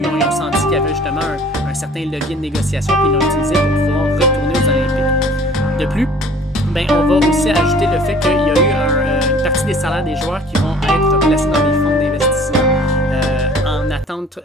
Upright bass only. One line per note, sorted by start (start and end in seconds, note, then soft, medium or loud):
0.00 0.50 D2 medium
0.54 1.50 G1 medium
1.55 2.51 D2 medium
2.54 3.51 G1 loud
3.55 4.51 G1 loud
4.55 5.51 G1 loud
5.55 6.51 G1 medium
6.56 7.51 G1 loud
7.56 8.51 G1 loud
8.55 9.51 G1 loud
9.55 10.51 G1 medium
10.55 11.51 G1 loud
11.55 12.51 G1 medium
12.55 13.51 G1 loud
13.56 14.04 G1 medium